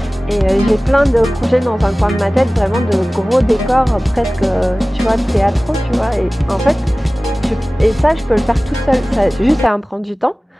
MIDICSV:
0, 0, Header, 1, 5, 480
1, 0, Start_track
1, 0, Key_signature, -4, "minor"
1, 0, Tempo, 375000
1, 1350, Time_signature, 4, 2, 24, 8
1, 12369, End_track
2, 0, Start_track
2, 0, Title_t, "Synth stab"
2, 0, Program_c, 0, 62
2, 757, Note_on_c, 0, 56, 101
2, 757, Note_on_c, 0, 65, 95
2, 757, Note_on_c, 0, 67, 91
2, 757, Note_on_c, 0, 75, 112
2, 855, Note_off_c, 0, 65, 0
2, 855, Note_off_c, 0, 67, 0
2, 856, Note_off_c, 0, 56, 0
2, 856, Note_off_c, 0, 75, 0
2, 1587, Note_on_c, 0, 65, 84
2, 1587, Note_on_c, 0, 67, 84
2, 1587, Note_on_c, 0, 75, 100
2, 1588, Note_on_c, 0, 56, 90
2, 1701, Note_off_c, 0, 56, 0
2, 1701, Note_off_c, 0, 65, 0
2, 1701, Note_off_c, 0, 67, 0
2, 1701, Note_off_c, 0, 75, 0
2, 2676, Note_on_c, 0, 56, 98
2, 2676, Note_on_c, 0, 67, 89
2, 2677, Note_on_c, 0, 65, 90
2, 2677, Note_on_c, 0, 75, 107
2, 2775, Note_off_c, 0, 56, 0
2, 2775, Note_off_c, 0, 67, 0
2, 2776, Note_off_c, 0, 65, 0
2, 2776, Note_off_c, 0, 75, 0
2, 3507, Note_on_c, 0, 65, 84
2, 3507, Note_on_c, 0, 67, 84
2, 3507, Note_on_c, 0, 75, 98
2, 3508, Note_on_c, 0, 56, 91
2, 3621, Note_off_c, 0, 56, 0
2, 3621, Note_off_c, 0, 65, 0
2, 3621, Note_off_c, 0, 67, 0
2, 3621, Note_off_c, 0, 75, 0
2, 4596, Note_on_c, 0, 65, 89
2, 4596, Note_on_c, 0, 67, 95
2, 4596, Note_on_c, 0, 75, 107
2, 4597, Note_on_c, 0, 56, 98
2, 4695, Note_off_c, 0, 56, 0
2, 4695, Note_off_c, 0, 65, 0
2, 4695, Note_off_c, 0, 67, 0
2, 4695, Note_off_c, 0, 75, 0
2, 5429, Note_on_c, 0, 56, 91
2, 5430, Note_on_c, 0, 65, 84
2, 5430, Note_on_c, 0, 67, 85
2, 5430, Note_on_c, 0, 75, 99
2, 5542, Note_off_c, 0, 56, 0
2, 5542, Note_off_c, 0, 65, 0
2, 5542, Note_off_c, 0, 67, 0
2, 5542, Note_off_c, 0, 75, 0
2, 6388, Note_on_c, 0, 75, 105
2, 6389, Note_on_c, 0, 56, 95
2, 6389, Note_on_c, 0, 65, 89
2, 6389, Note_on_c, 0, 67, 88
2, 6502, Note_off_c, 0, 56, 0
2, 6502, Note_off_c, 0, 65, 0
2, 6502, Note_off_c, 0, 67, 0
2, 6502, Note_off_c, 0, 75, 0
2, 7350, Note_on_c, 0, 61, 95
2, 7350, Note_on_c, 0, 70, 85
2, 7350, Note_on_c, 0, 72, 83
2, 7350, Note_on_c, 0, 80, 101
2, 7462, Note_off_c, 0, 61, 0
2, 7462, Note_off_c, 0, 70, 0
2, 7462, Note_off_c, 0, 72, 0
2, 7462, Note_off_c, 0, 80, 0
2, 8439, Note_on_c, 0, 70, 92
2, 8440, Note_on_c, 0, 61, 97
2, 8440, Note_on_c, 0, 72, 90
2, 8440, Note_on_c, 0, 80, 106
2, 8537, Note_off_c, 0, 61, 0
2, 8537, Note_off_c, 0, 70, 0
2, 8537, Note_off_c, 0, 72, 0
2, 8537, Note_off_c, 0, 80, 0
2, 9270, Note_on_c, 0, 61, 92
2, 9270, Note_on_c, 0, 70, 87
2, 9270, Note_on_c, 0, 72, 83
2, 9270, Note_on_c, 0, 80, 104
2, 9382, Note_off_c, 0, 61, 0
2, 9382, Note_off_c, 0, 70, 0
2, 9382, Note_off_c, 0, 72, 0
2, 9382, Note_off_c, 0, 80, 0
2, 11190, Note_on_c, 0, 61, 94
2, 11190, Note_on_c, 0, 70, 84
2, 11190, Note_on_c, 0, 72, 84
2, 11190, Note_on_c, 0, 80, 101
2, 11302, Note_off_c, 0, 61, 0
2, 11302, Note_off_c, 0, 70, 0
2, 11302, Note_off_c, 0, 72, 0
2, 11303, Note_off_c, 0, 80, 0
2, 12277, Note_on_c, 0, 80, 110
2, 12278, Note_on_c, 0, 61, 104
2, 12278, Note_on_c, 0, 70, 92
2, 12278, Note_on_c, 0, 72, 89
2, 12369, Note_off_c, 0, 61, 0
2, 12369, Note_off_c, 0, 70, 0
2, 12369, Note_off_c, 0, 72, 0
2, 12369, Note_off_c, 0, 80, 0
2, 12369, End_track
3, 0, Start_track
3, 0, Title_t, "Analog synth pad"
3, 0, Program_c, 1, 89
3, 0, Note_on_c, 1, 56, 82
3, 0, Note_on_c, 1, 63, 77
3, 0, Note_on_c, 1, 65, 74
3, 0, Note_on_c, 1, 67, 89
3, 7058, Note_off_c, 1, 56, 0
3, 7059, Note_off_c, 1, 63, 0
3, 7059, Note_off_c, 1, 65, 0
3, 7059, Note_off_c, 1, 67, 0
3, 7107, Note_on_c, 1, 61, 72
3, 7108, Note_on_c, 1, 58, 80
3, 7110, Note_on_c, 1, 60, 75
3, 7110, Note_on_c, 1, 68, 92
3, 12369, Note_off_c, 1, 58, 0
3, 12369, Note_off_c, 1, 60, 0
3, 12369, Note_off_c, 1, 61, 0
3, 12369, Note_off_c, 1, 68, 0
3, 12369, End_track
4, 0, Start_track
4, 0, Title_t, "Detuned saw bass"
4, 0, Program_c, 2, 39
4, 0, Note_on_c, 2, 29, 101
4, 1088, Note_off_c, 2, 29, 0
4, 1108, Note_on_c, 2, 27, 81
4, 1811, Note_off_c, 2, 27, 0
4, 1830, Note_on_c, 2, 41, 104
4, 4452, Note_off_c, 2, 41, 0
4, 4469, Note_on_c, 2, 27, 95
4, 5556, Note_on_c, 2, 31, 88
4, 5575, Note_off_c, 2, 27, 0
4, 6757, Note_on_c, 2, 41, 100
4, 6776, Note_off_c, 2, 31, 0
4, 6858, Note_off_c, 2, 41, 0
4, 6864, Note_on_c, 2, 41, 99
4, 7085, Note_off_c, 2, 41, 0
4, 7106, Note_on_c, 2, 34, 98
4, 8770, Note_off_c, 2, 34, 0
4, 8793, Note_on_c, 2, 32, 82
4, 9494, Note_off_c, 2, 32, 0
4, 9510, Note_on_c, 2, 29, 99
4, 12132, Note_off_c, 2, 29, 0
4, 12149, Note_on_c, 2, 32, 96
4, 12369, Note_off_c, 2, 32, 0
4, 12369, End_track
5, 0, Start_track
5, 0, Title_t, "Drums"
5, 44, Note_on_c, 9, 42, 41
5, 156, Note_off_c, 9, 42, 0
5, 156, Note_on_c, 9, 42, 67
5, 284, Note_off_c, 9, 42, 0
5, 394, Note_on_c, 9, 42, 89
5, 522, Note_off_c, 9, 42, 0
5, 523, Note_on_c, 9, 36, 102
5, 623, Note_on_c, 9, 42, 68
5, 639, Note_on_c, 9, 38, 56
5, 651, Note_off_c, 9, 36, 0
5, 751, Note_off_c, 9, 42, 0
5, 753, Note_on_c, 9, 42, 46
5, 767, Note_off_c, 9, 38, 0
5, 870, Note_on_c, 9, 38, 127
5, 872, Note_off_c, 9, 42, 0
5, 872, Note_on_c, 9, 42, 80
5, 998, Note_off_c, 9, 38, 0
5, 1000, Note_off_c, 9, 42, 0
5, 1001, Note_on_c, 9, 42, 40
5, 1108, Note_on_c, 9, 36, 100
5, 1111, Note_off_c, 9, 42, 0
5, 1111, Note_on_c, 9, 42, 72
5, 1236, Note_off_c, 9, 36, 0
5, 1239, Note_off_c, 9, 42, 0
5, 1239, Note_on_c, 9, 38, 40
5, 1349, Note_on_c, 9, 42, 82
5, 1351, Note_on_c, 9, 36, 124
5, 1367, Note_off_c, 9, 38, 0
5, 1477, Note_off_c, 9, 42, 0
5, 1479, Note_off_c, 9, 36, 0
5, 1491, Note_on_c, 9, 42, 43
5, 1588, Note_off_c, 9, 42, 0
5, 1588, Note_on_c, 9, 42, 68
5, 1716, Note_off_c, 9, 42, 0
5, 1725, Note_on_c, 9, 42, 44
5, 1831, Note_off_c, 9, 42, 0
5, 1831, Note_on_c, 9, 42, 83
5, 1834, Note_on_c, 9, 38, 124
5, 1959, Note_off_c, 9, 42, 0
5, 1962, Note_off_c, 9, 38, 0
5, 2069, Note_on_c, 9, 42, 71
5, 2197, Note_off_c, 9, 42, 0
5, 2310, Note_on_c, 9, 36, 114
5, 2314, Note_on_c, 9, 46, 79
5, 2438, Note_off_c, 9, 36, 0
5, 2442, Note_off_c, 9, 46, 0
5, 2540, Note_on_c, 9, 42, 81
5, 2551, Note_on_c, 9, 36, 100
5, 2668, Note_off_c, 9, 42, 0
5, 2675, Note_on_c, 9, 42, 39
5, 2679, Note_off_c, 9, 36, 0
5, 2800, Note_off_c, 9, 42, 0
5, 2800, Note_on_c, 9, 42, 66
5, 2928, Note_off_c, 9, 42, 0
5, 3029, Note_on_c, 9, 38, 113
5, 3033, Note_on_c, 9, 42, 79
5, 3157, Note_off_c, 9, 38, 0
5, 3161, Note_off_c, 9, 42, 0
5, 3166, Note_on_c, 9, 42, 43
5, 3275, Note_off_c, 9, 42, 0
5, 3275, Note_on_c, 9, 36, 109
5, 3275, Note_on_c, 9, 42, 93
5, 3402, Note_off_c, 9, 42, 0
5, 3402, Note_on_c, 9, 42, 42
5, 3403, Note_off_c, 9, 36, 0
5, 3509, Note_off_c, 9, 42, 0
5, 3509, Note_on_c, 9, 42, 72
5, 3637, Note_off_c, 9, 42, 0
5, 3735, Note_on_c, 9, 42, 93
5, 3753, Note_on_c, 9, 38, 115
5, 3863, Note_off_c, 9, 42, 0
5, 3873, Note_on_c, 9, 42, 48
5, 3881, Note_off_c, 9, 38, 0
5, 3998, Note_off_c, 9, 42, 0
5, 3998, Note_on_c, 9, 42, 77
5, 4126, Note_off_c, 9, 42, 0
5, 4239, Note_on_c, 9, 42, 90
5, 4358, Note_on_c, 9, 36, 106
5, 4367, Note_off_c, 9, 42, 0
5, 4469, Note_on_c, 9, 42, 78
5, 4473, Note_on_c, 9, 38, 112
5, 4486, Note_off_c, 9, 36, 0
5, 4597, Note_off_c, 9, 42, 0
5, 4601, Note_off_c, 9, 38, 0
5, 4602, Note_on_c, 9, 42, 40
5, 4715, Note_off_c, 9, 42, 0
5, 4715, Note_on_c, 9, 42, 66
5, 4843, Note_off_c, 9, 42, 0
5, 4950, Note_on_c, 9, 42, 76
5, 4952, Note_on_c, 9, 36, 104
5, 5078, Note_off_c, 9, 42, 0
5, 5080, Note_off_c, 9, 36, 0
5, 5092, Note_on_c, 9, 38, 36
5, 5192, Note_on_c, 9, 36, 122
5, 5194, Note_on_c, 9, 42, 92
5, 5220, Note_off_c, 9, 38, 0
5, 5320, Note_off_c, 9, 36, 0
5, 5321, Note_off_c, 9, 42, 0
5, 5321, Note_on_c, 9, 42, 46
5, 5440, Note_off_c, 9, 42, 0
5, 5440, Note_on_c, 9, 42, 72
5, 5559, Note_off_c, 9, 42, 0
5, 5559, Note_on_c, 9, 42, 44
5, 5665, Note_on_c, 9, 38, 120
5, 5673, Note_off_c, 9, 42, 0
5, 5673, Note_on_c, 9, 42, 98
5, 5793, Note_off_c, 9, 38, 0
5, 5801, Note_off_c, 9, 42, 0
5, 5917, Note_on_c, 9, 42, 67
5, 6045, Note_off_c, 9, 42, 0
5, 6149, Note_on_c, 9, 38, 103
5, 6154, Note_on_c, 9, 42, 81
5, 6277, Note_off_c, 9, 38, 0
5, 6282, Note_off_c, 9, 42, 0
5, 6392, Note_on_c, 9, 38, 110
5, 6397, Note_on_c, 9, 42, 87
5, 6513, Note_off_c, 9, 42, 0
5, 6513, Note_on_c, 9, 42, 84
5, 6520, Note_off_c, 9, 38, 0
5, 6526, Note_on_c, 9, 38, 95
5, 6627, Note_off_c, 9, 38, 0
5, 6627, Note_on_c, 9, 38, 108
5, 6629, Note_off_c, 9, 42, 0
5, 6629, Note_on_c, 9, 42, 79
5, 6755, Note_off_c, 9, 38, 0
5, 6755, Note_on_c, 9, 38, 101
5, 6757, Note_off_c, 9, 42, 0
5, 6764, Note_on_c, 9, 42, 88
5, 6864, Note_on_c, 9, 36, 88
5, 6868, Note_off_c, 9, 42, 0
5, 6868, Note_on_c, 9, 42, 62
5, 6883, Note_off_c, 9, 38, 0
5, 6992, Note_off_c, 9, 36, 0
5, 6996, Note_off_c, 9, 42, 0
5, 7001, Note_on_c, 9, 38, 57
5, 7106, Note_on_c, 9, 36, 113
5, 7113, Note_on_c, 9, 42, 88
5, 7129, Note_off_c, 9, 38, 0
5, 7234, Note_off_c, 9, 36, 0
5, 7241, Note_off_c, 9, 42, 0
5, 7246, Note_on_c, 9, 42, 43
5, 7350, Note_off_c, 9, 42, 0
5, 7350, Note_on_c, 9, 42, 73
5, 7478, Note_off_c, 9, 42, 0
5, 7595, Note_on_c, 9, 38, 124
5, 7595, Note_on_c, 9, 42, 84
5, 7716, Note_off_c, 9, 42, 0
5, 7716, Note_on_c, 9, 42, 48
5, 7723, Note_off_c, 9, 38, 0
5, 7834, Note_off_c, 9, 42, 0
5, 7834, Note_on_c, 9, 42, 70
5, 7962, Note_off_c, 9, 42, 0
5, 8084, Note_on_c, 9, 42, 81
5, 8200, Note_on_c, 9, 36, 92
5, 8212, Note_off_c, 9, 42, 0
5, 8314, Note_on_c, 9, 38, 60
5, 8315, Note_on_c, 9, 42, 67
5, 8328, Note_off_c, 9, 36, 0
5, 8436, Note_off_c, 9, 42, 0
5, 8436, Note_on_c, 9, 42, 44
5, 8442, Note_off_c, 9, 38, 0
5, 8550, Note_on_c, 9, 38, 119
5, 8564, Note_off_c, 9, 42, 0
5, 8565, Note_on_c, 9, 42, 92
5, 8678, Note_off_c, 9, 38, 0
5, 8680, Note_off_c, 9, 42, 0
5, 8680, Note_on_c, 9, 42, 46
5, 8792, Note_off_c, 9, 42, 0
5, 8792, Note_on_c, 9, 42, 66
5, 8794, Note_on_c, 9, 36, 99
5, 8918, Note_on_c, 9, 38, 40
5, 8920, Note_off_c, 9, 42, 0
5, 8922, Note_off_c, 9, 36, 0
5, 9025, Note_on_c, 9, 36, 108
5, 9035, Note_on_c, 9, 42, 85
5, 9046, Note_off_c, 9, 38, 0
5, 9153, Note_off_c, 9, 36, 0
5, 9161, Note_off_c, 9, 42, 0
5, 9161, Note_on_c, 9, 42, 42
5, 9273, Note_off_c, 9, 42, 0
5, 9273, Note_on_c, 9, 42, 69
5, 9401, Note_off_c, 9, 42, 0
5, 9403, Note_on_c, 9, 42, 43
5, 9512, Note_off_c, 9, 42, 0
5, 9512, Note_on_c, 9, 42, 100
5, 9521, Note_on_c, 9, 38, 120
5, 9640, Note_off_c, 9, 42, 0
5, 9649, Note_off_c, 9, 38, 0
5, 9753, Note_on_c, 9, 42, 76
5, 9881, Note_off_c, 9, 42, 0
5, 9985, Note_on_c, 9, 36, 103
5, 9989, Note_on_c, 9, 46, 89
5, 10113, Note_off_c, 9, 36, 0
5, 10117, Note_off_c, 9, 46, 0
5, 10221, Note_on_c, 9, 42, 83
5, 10231, Note_on_c, 9, 36, 102
5, 10349, Note_off_c, 9, 42, 0
5, 10359, Note_off_c, 9, 36, 0
5, 10364, Note_on_c, 9, 42, 40
5, 10479, Note_off_c, 9, 42, 0
5, 10479, Note_on_c, 9, 42, 62
5, 10607, Note_off_c, 9, 42, 0
5, 10715, Note_on_c, 9, 38, 116
5, 10719, Note_on_c, 9, 42, 84
5, 10835, Note_off_c, 9, 42, 0
5, 10835, Note_on_c, 9, 42, 45
5, 10843, Note_off_c, 9, 38, 0
5, 10952, Note_on_c, 9, 36, 108
5, 10960, Note_off_c, 9, 42, 0
5, 10960, Note_on_c, 9, 42, 89
5, 11080, Note_off_c, 9, 36, 0
5, 11083, Note_off_c, 9, 42, 0
5, 11083, Note_on_c, 9, 42, 43
5, 11193, Note_off_c, 9, 42, 0
5, 11193, Note_on_c, 9, 42, 73
5, 11321, Note_off_c, 9, 42, 0
5, 11424, Note_on_c, 9, 38, 126
5, 11440, Note_on_c, 9, 42, 92
5, 11552, Note_off_c, 9, 38, 0
5, 11561, Note_off_c, 9, 42, 0
5, 11561, Note_on_c, 9, 42, 47
5, 11670, Note_on_c, 9, 38, 105
5, 11682, Note_off_c, 9, 42, 0
5, 11682, Note_on_c, 9, 42, 80
5, 11798, Note_off_c, 9, 38, 0
5, 11799, Note_off_c, 9, 42, 0
5, 11799, Note_on_c, 9, 42, 43
5, 11912, Note_off_c, 9, 42, 0
5, 11912, Note_on_c, 9, 42, 68
5, 12040, Note_off_c, 9, 42, 0
5, 12149, Note_on_c, 9, 42, 74
5, 12152, Note_on_c, 9, 38, 110
5, 12271, Note_off_c, 9, 42, 0
5, 12271, Note_on_c, 9, 42, 37
5, 12280, Note_off_c, 9, 38, 0
5, 12369, Note_off_c, 9, 42, 0
5, 12369, End_track
0, 0, End_of_file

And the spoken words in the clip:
et euh, mmh. j'ai plein de projets dans un coin de ma tête, vraiment de gros décors, euh, presque, euh, tu vois, théâtraux, tu vois. Et en fait, je, et ça, je peux le faire toute seule. Ça, juste, ça va me prendre du temps.